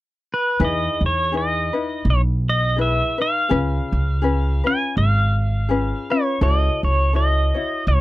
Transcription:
0.34 B4
0.60 E2 D#4 E4 G#4 B4
0.64 D#5
1.01 E2
1.06 C#5
1.32 D#4 E4 G#4 B4
1.37 D#5
1.73 D#4 E4 B4
2.05 B1
2.10 C#5
2.49 D#5
2.76 E4 G#4 B4
2.81 E5
3.18 D#4 B4 F5
3.49 C#2 C#4 F4 G#4 B4
3.92 C#2
4.22 C#4 F4 G#4 B4
4.64 C#4 F4 B4 G#5
4.97 G#1 F5
5.69 C#4 F4 G#4 B4
6.10 C#4 F4 B4 C#5
6.41 C#2 E4 F#4 A4 C#5 D#5
6.83 C#2 C#5
7.13 E4 F#4 A4 C#5 D#5
7.54 E4 F#4 C#5
7.87 C#2 C#5

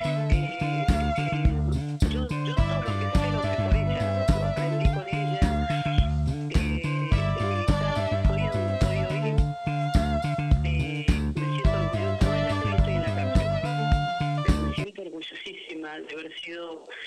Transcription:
Already playing: E5
0.01 D3 B3 B4, open hi-hat, tambourine
0.17 A3 A4, closed hi-hat
0.32 F5, kick, closed hi-hat, tambourine
0.48 snare
0.59 D3, open hi-hat, tambourine
0.76 closed hi-hat
0.88 D2, kick, snare, clap, closed hi-hat, tambourine
1.16 D3, open hi-hat, tambourine
1.32 D3, closed hi-hat
1.45 D2, kick, closed hi-hat
1.72 D3, open hi-hat, tambourine
1.88 closed hi-hat
2.00 D2, kick, snare, clap, closed hi-hat, tambourine
2.29 D3 C5, open hi-hat, tambourine
2.46 closed hi-hat
2.57 G1 E4 D5 E5, kick, closed hi-hat, tambourine
2.85 G2 F4 F5, open hi-hat, tambourine
3.01 closed hi-hat
3.13 G1 D4 D5, kick, snare, clap, closed hi-hat, tambourine
3.42 G2 E5, open hi-hat, tambourine
3.58 G2, closed hi-hat
3.71 G1 E5, kick, closed hi-hat
3.87 B3 B4
4.00 G2, open hi-hat, tambourine
4.14 C4 C5, closed hi-hat
4.28 G1 B3 B4, kick, snare, clap, closed hi-hat, tambourine
4.43 D4 D5
4.56 D3 B3 B4, open hi-hat, tambourine
4.71 A3 A4, closed hi-hat
4.85 F5, kick, closed hi-hat, tambourine
4.93 G5
5.02 F5
5.13 D3, open hi-hat, tambourine
5.28 closed hi-hat
5.42 D2, kick, snare, clap, closed hi-hat, tambourine
5.70 D3, open hi-hat, tambourine
5.85 D3, closed hi-hat
5.98 D2, kick, closed hi-hat
6.26 D3, open hi-hat, tambourine
6.41 closed hi-hat
6.54 D2, kick, snare, clap, closed hi-hat, tambourine
6.83 D3 C5, open hi-hat, tambourine
6.99 closed hi-hat
7.11 G1 E4 D5 E5, kick, closed hi-hat, tambourine
7.27 snare
7.39 G2 F4 F5, open hi-hat, tambourine
7.55 closed hi-hat
7.68 G1 D4 D5, kick, snare, clap, closed hi-hat, tambourine
7.95 G2 E5, open hi-hat, tambourine
8.11 G2, closed hi-hat
8.24 G1 E5, kick, closed hi-hat
8.40 B3 B4
8.52 G2, open hi-hat, tambourine
8.67 C4 C5, closed hi-hat
8.81 G1 B3 B4, kick, snare, clap, closed hi-hat, tambourine
8.95 D4 D5
9.07 D3 B3 B4, open hi-hat, tambourine
9.22 A3 A4, closed hi-hat
9.36 F5, kick, closed hi-hat, tambourine
9.66 D3, open hi-hat
9.81 closed hi-hat
9.94 D2, kick, snare, clap, closed hi-hat, tambourine
10.22 D3, open hi-hat, tambourine
10.38 D3, closed hi-hat
10.51 D2, kick, closed hi-hat, tambourine
10.79 D3, open hi-hat, tambourine
10.95 closed hi-hat
11.08 D2, kick, snare, clap, closed hi-hat, tambourine
11.36 D3 C5, open hi-hat, tambourine
11.51 closed hi-hat
11.64 G1 E4 D5 E5, kick, closed hi-hat, tambourine
11.80 snare
11.92 G2 F4 E5 F5, open hi-hat, tambourine
12.08 closed hi-hat
12.21 G1 D4 D5 E5, kick, snare, clap, closed hi-hat, tambourine
12.49 G2 D5, open hi-hat, tambourine
12.64 G2, closed hi-hat
12.72 F5
12.78 G1 E5, kick, closed hi-hat, tambourine
12.93 B3 B4
13.07 G2, open hi-hat, tambourine
13.15 F5
13.22 C4 C5 E5, closed hi-hat
13.34 G1 B3 B4, kick, snare, clap, closed hi-hat, tambourine
13.49 D4 D5
13.62 D3 B3 B4 F5, open hi-hat, tambourine
13.78 A3 A4, closed hi-hat
13.92 kick, closed hi-hat, tambourine
14.07 snare
14.20 D3, open hi-hat, tambourine
14.35 D5, closed hi-hat
14.48 D2, kick, snare, clap, closed hi-hat, tambourine
14.76 D3, open hi-hat, tambourine
14.81 E5

